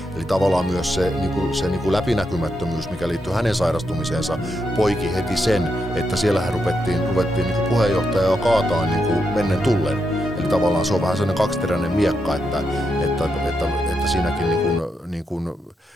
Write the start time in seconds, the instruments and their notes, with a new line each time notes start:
Already playing: double bass section G#1, cello section G#2, harp G#2 D#3 G#3, violin section B3 A#4, viola section B3
0.10 harp B3
0.34 double bass section C#2, cello section C#3, harp C#3, violin section C#4 G#4 A#5, viola section A#4
0.60 harp G#4, violin section G#5
0.83 harp C#4, viola section G#4, violin section F5
1.09 harp G#4
1.34 harp F3, violin section A#5
1.59 harp G#4, violin section G#5
1.84 harp C#4, violin section F5
2.09 harp G#4, violin section F5
2.21 violin section C#5
2.34 double bass section B1, cello section B2, harp B2, timpani B2, viola section D#4, violin section D#4 B4 F5
2.42 timpani B2
2.50 timpani B2
2.58 timpani B2, harp D#4
2.65 timpani B2
2.73 timpani B2
2.81 timpani B2, harp F#3, violin section D#5
2.88 timpani B2
2.96 timpani B2
3.04 timpani B2
3.10 timpani B2, harp D#4
3.20 timpani B2
3.26 timpani B2
3.33 timpani B2, harp B3
3.41 timpani B2
3.49 timpani B2
3.56 timpani B2
3.62 timpani B2, harp D#4
3.72 timpani B2
3.79 timpani B2
3.86 timpani B2, harp F#3, french horn section D#4, violin section D#5, flute D#5, trumpet section D#5
3.94 timpani B2
4.02 timpani B2
4.09 timpani B2, french horn section C#4, harp D#4, violin section C#5, flute C#5, trumpet section C#5
4.16 timpani B2
4.24 timpani B2, french horn section F#4, trumpet section F#5, violin section F#5, flute F#5
4.37 double bass section B1, harp B2, timpani B2, cello section B2, trombone section F#3 D#4, viola section B3 F#4, french horn section F4, violin section F5, flute F5, trumpet section F5
4.62 harp D#4, viola section D#4 B4, french horn section F#4, violin section F#5, trumpet section F#5, flute F#5
4.87 harp F#3, viola section B3 F#4, french horn section G#4, violin section G#5, flute G#5, trumpet section G#5
5.13 harp D#4, viola section D#4 B4, french horn section F#4, trumpet section F#5, violin section F#5, flute F#5
5.25 french horn section F4, trumpet section F5, flute F5, violin section F5
5.38 harp B3, viola section B3 F#4
5.62 harp D#4, viola section D#4 B4, french horn section F#4, trumpet section F#5, flute F#5, violin section F#5
5.88 harp F#3, viola section B3 F#4, french horn section F#4, trumpet section F#5, flute F#5, violin section F#5
6.12 harp D#4, viola section D#4 B4, french horn section F4, violin section F5, trumpet section F5, flute F5
6.24 flute D#5, trumpet section D#5, violin section D#5
6.29 french horn section D#4
6.38 double bass section A#1, cello section A#2, harp A#2, viola section A#3 F#4, trombone section C#4, french horn section F#4, trumpet section F#5, violin section F#5, flute F#5
6.63 viola section C#4 A#4, harp F#4
6.87 harp F#3, viola section A#3 F#4, french horn section C#4, violin section C#5, trumpet section C#5, flute C#5
7.13 viola section C#4 A#4, harp F#4
7.38 harp A#2, viola section A#3 F#4
7.63 viola section C#4 A#4
7.86 viola section A#3 F#4, harp A#3, french horn section D#4, flute D#5, violin section D#5, trumpet section D#5
8.11 viola section C#4 A#4, french horn section C#4, harp F#4, violin section C#5, flute C#5, trumpet section C#5
8.23 french horn section F#4, violin section F#5, trumpet section F#5, flute F#5
8.35 double bass section G#1, harp G#2, cello section G#2, trombone section D#3 B3, viola section B3 D#4, french horn section F4, violin section F5, trumpet section F5, flute F5
8.60 harp D#4, french horn section F#4, trumpet section F#5, flute F#5, violin section F#5
8.84 harp G#3, viola section B3 D#4, french horn section G#4, flute G#5, trumpet section G#5, violin section G#5
9.10 harp D#4, french horn section F#4, trumpet section F#5, flute F#5, violin section F#5
9.22 french horn section F4, trumpet section F5, violin section F5, flute F5
9.34 harp D#3, viola section B3 D#4, french horn section D#4, trumpet section D#5, violin section D#5, flute D#5
9.60 harp D#4, french horn section F4, trumpet section F5, violin section F5, flute F5
9.85 harp G#3, viola section B3 D#4, french horn section D#4, trumpet section D#5, flute D#5, violin section D#5
10.11 harp D#4, french horn section F4, trumpet section F5, violin section F5, flute F5
10.22 french horn section D#4, violin section D#5, trumpet section D#5, flute D#5
10.35 double bass section C#2, cello section C#3, harp C#3, trombone section F3 G#3, viola section G#3 F4, french horn section D#4, violin section D#5, trumpet section D#5, flute D#5
10.62 harp F4
10.86 viola section G#3, harp G#3, french horn section C#4, violin section C#5, trumpet section C#5, flute C#5
11.12 viola section A#3, harp F4
11.38 viola section B3, harp C#4
11.63 viola section A#3, harp F4
11.75 viola section G#3
11.88 harp G#3, french horn section D#4, violin section D#5, trumpet section D#5, flute D#5
12.14 viola section A#3, french horn section C#4, harp F4, trumpet section C#5, violin section C#5, flute C#5
12.27 french horn section F#4, trumpet section F#5, flute F#5, violin section F#5
12.39 harp C#3, viola section G#3 F4, french horn section F4, flute F5, trumpet section F5, violin section F5
12.64 harp G#3, french horn section F#4, violin section F#5, flute F#5, trumpet section F#5
12.88 viola section G#3 F4, harp C#4, french horn section G#4, violin section G#5, trumpet section G#5, flute G#5
13.13 harp F4, french horn section F#4, trumpet section F#5, violin section F#5, flute F#5
13.26 french horn section F4, violin section F5, trumpet section F5, flute F5
13.40 harp C#4
13.63 harp F4, french horn section G#4, violin section G#5, flute G#5, trumpet section G#5
13.88 viola section G#3 F4, harp G#3, french horn section G#4, violin section G#5, flute G#5, trumpet section G#5
14.14 harp F4, french horn section F#4, flute F#5, violin section F#5, trumpet section F#5
14.26 french horn section F4, flute F5, violin section F5, trumpet section F5
14.38 double bass section G#1, cello section G#2, harp G#2, trombone section D#3 G#3, viola section B3 A#4, french horn section G#4, violin section G#5, trumpet section G#5, flute G#5
14.64 harp G#4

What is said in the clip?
Eli tavallaan myös se, niin kuin, se niin kuin läpinäkymättömyys, mikä liittyy hänen sairastumiseensa, poiki heti sen, että siellähän rupettiin, ruvettiin niin kuin puheenjohtajaa kaataan niin kuin mennen tullen. Eli tavallaan se on vähän sellainen kaksiteräinen miekka, että, että, että, että siinäkin niin kuin, niin kuin